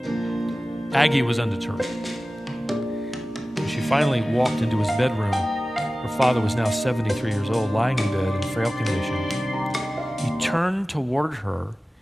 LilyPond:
<<
  \new Staff \with { instrumentName = "Analog synth pad" } { \time 4/4 \key ees \major \tempo 4 = 68 << { r1 | <ees'' bes''>1 | <d'' c'''>1 | } \\ { r1 | g'1~ | g'1 | } >> }
  \new Staff \with { instrumentName = "Grand piano" } { \time 4/4 \key ees \major c''4 bes'4 c''4 d''8. r16 | r8 ees''4 f''8 g''8 f''4 ees''8 | c''2 r2 | }
  \new Staff \with { instrumentName = "Felt piano" } { \time 4/4 \key ees \major <bes d' f' bes'>8 <bes d' f' bes'>8 <bes d' f' bes'>4 <bes d' f' bes'>4 <bes d' f' aes'>4 | <bes ees' g' bes'>4 <bes ees' g' c''>4 <bes ees' g' c''>8 <bes ees' g' c''>8 <bes ees' g' bes'>4 | <d' ees' g' c''>4 <d' ees' g' d''>4 <d' ees' g' c''>8 r16 <g'' bes''>16 <ees'' g''>16 <d'' f''>8 <c'' ees''>16 | }
  \new Staff \with { instrumentName = "Felt piano" } { \clef bass \time 4/4 \key ees \major <bes,, bes,>1 | ees4. r2 r8 | c4. r2 r8 | }
  \new Staff \with { instrumentName = "Steel-string acoustic guitar" } { \time 4/4 \key ees \major <bes, d f bes d' bes'>4 <f bes d' bes'>4 <f bes d' bes'>2 | <ees g bes ees' bes'>4 <g bes ees' bes'>4 <ees g bes ees' bes'>2 | <c ees g c' d' g'>8 <g c' d' g'>4. <c ees g c' d' g'>2 | }
  \new Staff \with { instrumentName = "Fingered electric bass" } { \clef bass \time 4/4 \key ees \major r1 | ees,8. ees,16 ees,4. ees,4. | c,8. c,16 c,4. c,4 ees,8 | }
  \new DrumStaff \with { instrumentName = "Drums" } \drummode { \time 4/4 r4 r4 sn16 sn8 tommh16 toml8 tomfh16 tomfh16 | <cymc bd>8 hh8 <hh ss>8 hh8 hh8 <hh bd>8 <hh ss>8 hh8 | hh16 hh16 hh8 <hh ss>8 <hh bd>16 hh16 <hh bd>8 <hh bd>8 <hh ss>8 hh8 | }
>>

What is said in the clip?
Aggie was undeterred. When she finally walked into his bedroom, her father was now 73 years old, lying in bed in frail condition. He turned toward her,